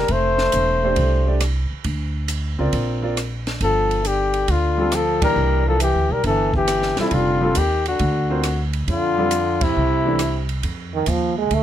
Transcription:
Already playing: G3 A#4
0.08 F1 A3 C5, kick, ride
0.38 snare
0.52 E1, hi-hat pedal, ride
0.83 A3 D4 G4 C5
0.96 C2, kick, ride
1.26 A3 D4 G4 D5
1.40 cross-stick, hi-hat pedal, ride
1.71 muted upright bass stroke
1.84 D2, kick, ride
2.28 hi-hat pedal, ride
2.59 C#2 C4 F4 A#4 D5
2.73 A#1, kick, ride
3.02 C4 F4 A#4 D5
3.17 cross-stick, hi-hat pedal, ride
3.47 snare, ride
3.61 G1 F3 A4, kick, ride
3.91 ride
4.05 D3 G4, hi-hat pedal, ride
4.34 ride
4.48 D2 D3 F4, kick, ride
4.78 G3 C4 F4 A4
4.92 F3 A4, cross-stick, hi-hat pedal, ride
5.22 E3 G3 A#3 D4 A#4, kick, ride
5.36 C2
5.67 F3 A4
5.80 E3 G4, hi-hat pedal, ride
5.94 D2
6.09 B1 G3 A#4
6.24 G1 E3 A4, kick, ride
6.54 E3 G4, kick
6.68 cross-stick, hi-hat pedal, ride
6.82 snare
6.97 C3 G3 C4 E4 F4 A4, muted upright bass stroke, snare, ride
7.11 F1 D3 F4, kick, ride
7.41 G3 C4 F4 A4
7.55 D#2 D#3 G4, hi-hat pedal, ride
7.86 D3 F#4, ride
7.99 D2, kick, ride
8.30 C4 F4 A#4 C5
8.43 cross-stick, hi-hat pedal, ride
8.73 ride
8.88 F2 D3 F4, kick, ride
9.18 G3 C4 F4 A4
9.31 hi-hat pedal, ride
9.61 C3 E4, kick, ride
9.76 C2
10.06 E3 A3 D4 E4
10.19 cross-stick, hi-hat pedal, ride
10.49 ride
10.63 F2, kick, ride
10.94 D#3
11.06 D#2 F3, kick, hi-hat pedal, ride
11.38 G#3
11.51 D2 A3, kick, ride

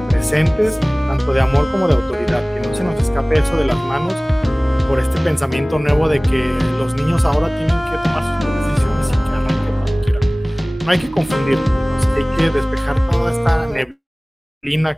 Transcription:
Already playing: B3
0.08 G#1 A#3 C4 D#4 G4, kick, closed hi-hat
0.12 D#4
0.46 kick, closed hi-hat
0.82 C2 D4, snare, closed hi-hat
1.19 C4, closed hi-hat
1.40 muted upright bass stroke, kick
1.54 D2, kick, closed hi-hat
1.90 kick, closed hi-hat
2.13 G#3
2.27 G#1, snare, closed hi-hat
2.61 A#3 C4 D#4 G4, closed hi-hat
2.98 G1 A#3 C#4 F4 G4, kick, closed hi-hat
3.35 C#4, kick, closed hi-hat
3.68 A#1 E4, snare, closed hi-hat
3.72 F4
4.09 D#4, closed hi-hat
4.29 muted upright bass stroke, kick
4.42 C2 A#3 C4 D#4 E4 G#4, kick, closed hi-hat
4.79 kick, closed hi-hat
5.16 E2, snare, closed hi-hat
5.50 A#3 D#4 E4 G#4, closed hi-hat
5.74 muted upright bass stroke
5.87 F1 G#3 C4 D#4 G4, kick, closed hi-hat
6.24 C4, kick, closed hi-hat
6.60 A#1, snare, closed hi-hat
6.98 C4, closed hi-hat
7.18 kick
7.32 G#1 D#4, kick, closed hi-hat
7.68 F4, kick, closed hi-hat
8.05 F#1, snare, closed hi-hat
8.39 G#3 C4 D4 D#4 F4, closed hi-hat
8.76 F1 G#3 C4 D#4 G4, kick, closed hi-hat
9.10 B3, kick, closed hi-hat
9.14 C4
9.49 G1, snare, closed hi-hat
9.85 G#4, snare, closed hi-hat
10.07 muted upright bass stroke, kick
10.22 G#1, kick, snare, closed hi-hat
10.45 snare
10.58 F4, snare, closed hi-hat
10.80 muted upright bass stroke, snare, closed hi-hat
10.93 F#1 D#4, snare, closed hi-hat
11.17 snare
11.30 G#3 C4 D#4 A#4, snare, closed hi-hat
11.53 snare
11.65 F1 G#3 C4 D#4 F4, kick, closed hi-hat
11.75 G4
12.02 kick, closed hi-hat
12.39 G#1, snare, closed hi-hat
12.77 closed hi-hat
12.97 muted upright bass stroke, kick
13.11 A#1 A#3, kick, closed hi-hat
13.47 kick, closed hi-hat
13.70 G#3, muted upright bass stroke

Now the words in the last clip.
presentes, tanto de amor como de autoridad, que no se nos escape eso de las manos por este pensamiento nuevo de que los niños ahora tienen que tomar sus propias decisiones y que arranquen cuando quieran. No hay que confundirnos, hay que despejar toda esta neblina